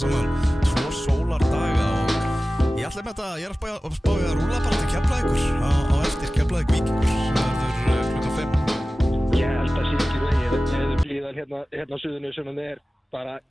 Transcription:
Already playing: E1 E3 G#3 B3 D4 E4 G#4 B4
0.11 closed hi-hat
0.43 kick, closed hi-hat
0.63 G#1, kick
0.76 cross-stick, snare, closed hi-hat
1.09 A#1, kick, closed hi-hat
1.40 A1 A2 A3 C4 G4, kick, closed hi-hat
1.75 kick, closed hi-hat
1.95 closed hi-hat
2.08 cross-stick, snare, closed hi-hat
2.41 closed hi-hat
2.59 A2 A3 C4 G4, kick, closed hi-hat
4.04 E1 E3 B3 D4 G#4, kick, closed hi-hat
4.39 closed hi-hat
4.59 closed hi-hat
4.71 cross-stick, snare, closed hi-hat
5.04 kick, closed hi-hat
5.23 E3 B3 D4 G#4
5.38 closed hi-hat
5.71 kick, closed hi-hat
5.90 G#1, kick
6.04 cross-stick, snare, closed hi-hat
6.23 snare, closed hi-hat
6.36 A#1, kick, closed hi-hat
6.68 A1 A2 A3 C4 G4 A4, kick, closed hi-hat
7.02 kick, closed hi-hat
7.23 closed hi-hat
7.35 cross-stick, snare, closed hi-hat
7.69 closed hi-hat
7.86 A2 A3 C4 G4, kick, closed hi-hat
8.02 closed hi-hat
8.21 snare
8.35 closed hi-hat
8.54 D2, kick
8.67 cross-stick, snare, closed hi-hat
8.88 closed hi-hat
8.98 F1 A2 A3 C4 G4, kick, closed hi-hat
9.32 E1 E3 G#3 B3 D4 E4 G#4 B4, kick, closed hi-hat
9.67 closed hi-hat
9.99 cross-stick, snare, closed hi-hat
10.32 kick, open hi-hat
10.50 E3 B3 D4 G#4, closed hi-hat
10.66 closed hi-hat
10.98 kick, closed hi-hat

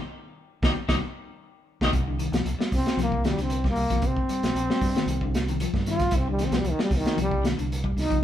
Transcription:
0.62 C2 C3 D#3 G3 D#4, kick, snare
0.88 C2 C3 D#3 G3 D#4, kick, snare
1.81 C2 C3 D#3 G3 D#4, kick, snare
1.93 C2 C3, kick, closed hi-hat
2.08 D3
2.19 D#3, closed hi-hat
2.32 C2 F3, snare, closed hi-hat
2.45 C2, closed hi-hat
2.58 G3, muted fingered electric bass stroke, snare
2.72 C2 C4, kick, snare, open hi-hat
2.86 snare, closed hi-hat
2.97 C2 F3, snare, closed hi-hat
3.02 A#3
3.12 kick
3.24 D#3, snare, closed hi-hat
3.28 G3
3.38 C2 D3, snare, closed hi-hat
3.42 C4
3.50 closed hi-hat
3.64 G3, kick, snare
3.69 A#3
3.75 C2, open hi-hat
3.90 C2 F3, kick, snare, closed hi-hat
4.02 C3, kick, closed hi-hat
4.06 C4
4.16 kick
4.29 G3, muted fingered electric bass stroke, closed hi-hat
4.43 A#1, snare, closed hi-hat
4.55 A#1, closed hi-hat
4.70 G3, snare
4.81 G2, kick, snare, open hi-hat
4.95 D#3, muted fingered electric bass stroke, snare, closed hi-hat
5.06 C2, closed hi-hat
5.21 D3, kick
5.34 snare, closed hi-hat
5.48 D#3, closed hi-hat
5.60 F3, closed hi-hat
5.73 G2, kick, snare
5.86 D#3 F4, snare, closed hi-hat
5.99 kick, snare, closed hi-hat
6.11 C2 C3, kick, snare, closed hi-hat
6.16 C4
6.28 D3 G3
6.39 D#3, snare, closed hi-hat
6.45 C4
6.51 C2 F3, snare, closed hi-hat
6.58 G3
6.64 C2, closed hi-hat
6.70 D#3
6.78 G3, muted fingered electric bass stroke, snare
6.83 G3
6.91 C2, kick, snare, open hi-hat
6.97 D#3
7.05 snare, closed hi-hat
7.16 C2 F3, closed hi-hat
7.22 G3
7.31 kick
7.43 D#3, snare, closed hi-hat
7.58 C2 D3, closed hi-hat
7.72 closed hi-hat
7.84 G3, kick
7.97 C2, snare, open hi-hat
8.01 D#4
8.10 C2 F3, kick, closed hi-hat

